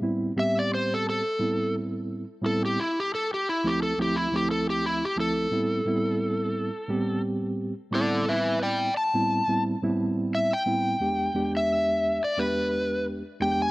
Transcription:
X:1
M:4/4
L:1/16
Q:"Swing 16ths" 1/4=88
K:Am
V:1 name="Electric slide guitar"
z2 e d c A A4 z4 A G | E G A G E G A G E G A G E G A2- | A8- A2 z4 [Ad]2 | [Be]2 [dg]2 a4 z4 e g3- |
g3 e4 d B4 z2 g ^g |]
V:2 name="Reed electric piano"
[A,,G,B,CE]2 [A,,G,B,CG]4- [A,,G,B,CG] z [A,,G,B,CE]4- [A,,G,B,CE] z [A,,G,B,CE]2 | z4 z [D,,F,A,CE]2 [D,,F,A,CE]2 [D,,F,A,CE]4 z [D,,F,A,CE]2 | [A,,G,B,CE]2 [A,,G,B,CE]4- [A,,G,B,CE] z [A,,G,B,CG]4- [A,,G,B,CG] z [A,,G,B,CE]2- | [A,,G,B,CE]4 z [A,,G,B,CE]2 [A,,G,B,CE]2 [A,,G,B,CE]4 z [A,,G,B,CE]2 |
[E,,^G,B,D=G]2 [E,,^G,B,D=G]4- [E,,^G,B,D=G] z [E,,^G,B,D=G]4- [E,,^G,B,D=G] z [E,,^G,B,D=G]2 |]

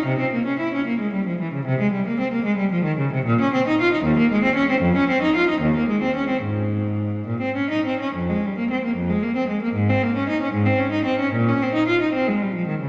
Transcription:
X:1
M:6/8
L:1/16
Q:3/8=75
K:Cphr
V:1 name="Cello"
C, C B, D =E D B, A, G, F, =E, D, | [K:Ab] C, A, G, B, C B, A, G, F, E, D, C, | B,, D C E F E E,, B, A, C D C | F,, D C E F E E,, B, A, C D C |
A,,6 B,, C D E C D | [K:Fm] F,, A, G, B, C B, F,, A, B, C A, B, | A,, C B, D E D A,, C D E C D | B,, D C E F E C A, G, F, E, D, |]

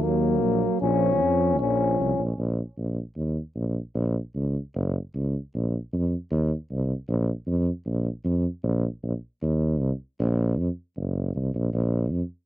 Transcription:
X:1
M:2/4
L:1/8
Q:"Swing 16ths" 1/4=154
K:Bbm
V:1 name="Euphonium"
B,4 | D4 | D3 z | z4 |
z4 | z4 | z4 | z4 |
z4 | z4 | z4 | z4 |
z4 | z4 | z4 | z4 |]
V:2 name="Euphonium" clef=bass
G,4 | F,4 | F,3 z | z4 |
z4 | z4 | z4 | z4 |
z4 | z4 | z4 | z4 |
z4 | z4 | z4 | z4 |]
V:3 name="Tuba" clef=bass
E,,2 B,,,2 | B,,,2 F,,2 | B,,,2 C,, B,,, | B,,,2 B,,,2 |
E,,2 B,,,2 | B,,,2 D,,2 | G,,,2 D,,2 | B,,,2 F,,2 |
E,,2 C,,2 | B,,,2 F,,2 | B,,,2 F,,2 | B,,,2 B,,, z |
E,,2 C,, z | B,,,2 F,, z | G,,,2 C,, B,,, | B,,,2 F,, z |]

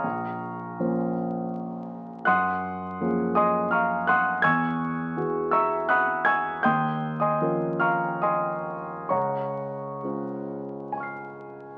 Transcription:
X:1
M:3/4
L:1/16
Q:1/4=80
K:Db
V:1 name="Grand piano"
[fbd'f']6 z6 | [gc'e'g']6 [eac'e']2 [fbd'f']2 [gc'e'g']2 | [^gd'=e'^g']6 [=ebd'e']2 [^f=b_e'^f']2 [gd'=e'g']2 | [=gc'e'=g']3 [eac'e']3 [fbd'f']2 [eac'e']4 |
[dgbd']8 [ad'f'c'']4 |]
V:2 name="Grand piano"
B,,,4 [F,B,Dc]8 | G,,4 [F,B,DA]8 | =E,,4 [=E,=B,^F^G]8 | E,,4 [F,DFB]8 |
D,,4 [A,DFc]8 |]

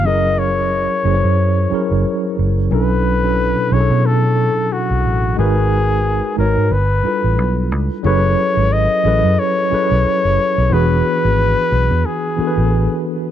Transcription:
X:1
M:4/4
L:1/16
Q:"Swing 16ths" 1/4=90
K:Bmix
V:1 name="Flugelhorn"
d2 c12 z2 | B6 c2 A4 F4 | G6 ^A2 B6 z2 | c4 d4 c8 |
B8 G6 z2 |]
V:2 name="Tine electric piano"
[F,CEG^A]4- [F,CEGA] z [F,CEG^Bc]3 z [F,CEGA]4- [F,CEGA] z | [B,,F,C=DEA]2 z [B,,F,CDEA]2 z [B,,F,CDEGA]6 z4 | [G,DF^AB]4- [G,DFAB] z [G,DFAc]2 z2 [=G,=DE=F=AB]4- [G,DEFAB] z | [F,CEGAB]4- [F,CEGAB] z [F,CEGAB]3 z [F,CEGAB]4- [F,CEGAB] z |
[E,B,=DFG]6 z4 [E,B,DFAB]4- [E,B,DFAB] z |]
V:3 name="Fingered electric bass" clef=bass
F,,,4- F,,, z F,,, F,,3 z F,,, z2 F,,,2 | B,,,4- B,,, z B,,, B,,4 z2 B,,, A,,,2 | G,,,4- G,,, z G,,, G,, =G,,,2 z A,,, B,,,2 C,, z | F,,,2 z G,,,2 z A,,, F,, z3 B,,, z F,,, z B,,, |
E,,,2 z G,,,2 z B,,, E,, z3 A,,,2 z3 |]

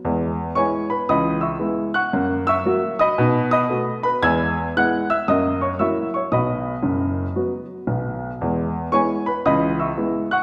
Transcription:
X:1
M:4/4
L:1/8
Q:"Swing" 1/4=115
K:E
V:1 name="Upright piano"
z2 [cgc'] [Bb] [dbd'] [ec'e']2 [fc'f']- | [fc'f'] [ec'e']2 [dbd']2 [dbd']2 [Bb] | [ge'g']2 [ff'] [ee'] [dd'] [cc'] [ec'e'] [cc'] | [dbd']6 z2 |
z2 [cgc'] [Bb] [dbd'] [ec'e']2 [fc'f'] |]
V:2 name="Upright piano" clef=bass
[E,,G,]2 [G,B,E]2 [C,,E,]2 [G,B,E]2 | [F,,^A,]2 [F,A,F]2 [B,,D]2 [=A,B,F]2 | [E,,G,]2 [G,B,E]2 [F,,^A,]2 [F,A,E]2 | [B,,,B,,]2 [F,,,F,,]2 [F,B,F]2 [B,,,B,,]2 |
[E,,G,]2 [G,B,E]2 [C,,E,]2 [G,B,E]2 |]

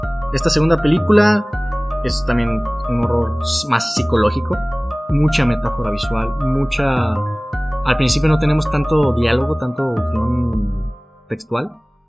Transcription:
X:1
M:4/4
L:1/16
Q:1/4=160
K:Fphr
V:1 name="Celesta"
[ff']2 [dd']2 [ee']4 [ff']2 [ee']2 [cc']4 | [gg']2 [dd']2 [ee']4 [ff']2 [ee']2 [dd']2 [ee']2 | [ee']2 [dd']2 [ee']4 [ff']2 [ee']2 [cc']4 | [ff']2 [dd']2 [ee']4 [ff']2 [ee']2 [dd']2 [ee']2 |
[ff']2 [dd']2 [ee']4 [ff']2 [ee']2 [cc']4 | [gg']2 [dd']2 [ee']4 [ff']2 [ee']2 [dd']2 [ee']2 | [ee']2 [dd']2 [ee']4 [ff']2 [ee']2 [cc']4 | z16 |]
V:2 name="808-style bass" clef=bass
F,,,8- F,,,2 F,,2 A,,2 z2 | G,,,6 G,,,4- G,,, A,,,2- A,,,/2 G,,,2- G,,,/2 | E,,6 z4 E,,6 | F,,,3 C,, z2 F,,,8- F,,,2 |
F,,,8- F,,,2 F,,2 A,,2 z2 | G,,,6 G,,,4- G,,, A,,,2- A,,,/2 G,,,2- G,,,/2 | E,,6 z4 E,,6 | F,,,4 z12 |]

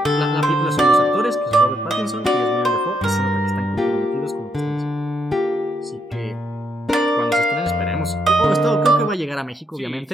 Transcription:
X:1
M:4/4
L:1/16
Q:1/4=78
K:Gm
V:1 name="Mandolin"
A2 c2 d4 d2 e2 d2 c2 | B12 z4 | [K:Bb] z4 d2 f4- f e3 d2 |]
V:2 name="Nylon-string guitar"
D,4 [CD^F]4 A,,4 [CDF]4 | G,,4 [B,FG]4 D,4 [B,FG]4 | [K:Bb] B,,4 [CDB]4 F,,4 [D,CB]4 |]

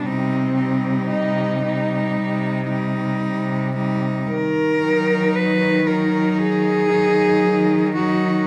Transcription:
X:1
M:4/4
L:1/8
Q:1/4=56
K:Cm
V:1 name="Cello"
C2 E3 z3 | [K:Ebm] B2 c B A3 G |]
V:2 name="Cello"
E E2 E2 E2 E | [K:Ebm] z E2 E2 E2 E |]
V:3 name="Cello" clef=bass
G, G,2 G,2 G,2 G, | [K:Ebm] z G,2 G,2 G,2 G, |]
V:4 name="Cello" clef=bass
C,2 C,2 C,2 C,2 | [K:Ebm] E,2 E,2 E,2 E,2 |]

